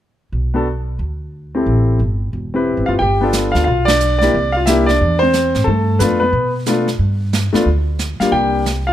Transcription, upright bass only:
0.32 B1
0.99 D2
1.66 A1
1.99 G1
2.33 E1
2.77 G1
2.88 F#1
3.00 G1
3.55 D2
3.67 B1
4.34 C2
5.01 E2
5.55 G#2
5.67 G2
6.00 F2
6.33 B2
6.99 G2
7.53 muted upright bass stroke
7.66 D2
8.20 muted upright bass stroke
8.32 C2

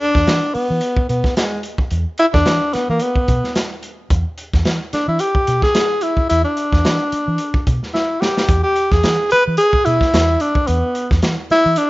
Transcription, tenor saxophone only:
0.00 D4
0.54 B3
1.09 B3
1.36 G#3
2.19 E4
2.34 D4
2.74 B3
2.90 A#3
3.02 B3
4.93 D4
5.08 E4
5.20 G4
5.63 G#4
6.02 E4
6.29 E4
6.44 D4
7.93 E4
8.20 G4
8.63 G4
8.92 G#4
9.31 B4
9.58 G#4
9.85 E4
10.41 D4
10.67 B3
11.51 E4
11.77 D4

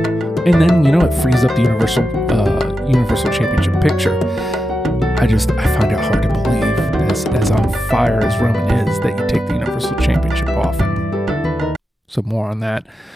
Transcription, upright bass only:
Already playing: A2
0.52 E2
1.01 D2
1.81 A1
2.28 G1
3.09 D2
3.57 F#2
4.38 C#2
4.85 B1
5.64 D2
6.13 A1
6.93 D2
7.42 G1
8.22 G2
8.70 G2
9.51 D2
9.99 C2
10.79 G2
11.27 D#2

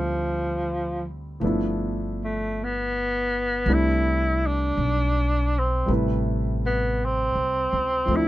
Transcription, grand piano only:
Already playing: D3 G3 A3 C4 E4
1.40 F3 A3 B3 D4
1.45 E4
3.68 G3 A3 C4 D4 E4
5.86 G3 A3 B4
5.91 C3 E4
8.06 F3 A3
8.11 C4 D4
8.17 E4

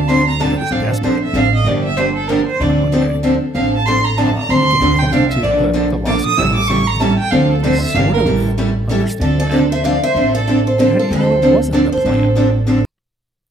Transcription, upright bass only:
Already playing: D2
0.71 A1
1.01 A#1
1.33 A1
1.65 G1
2.60 D2
3.55 A1
4.49 D2
4.81 D2
5.11 C2
5.43 A#1
6.38 A1
7.32 D2
7.94 G1
8.26 A1
9.20 D2
10.15 A1
11.11 D2
12.04 A1

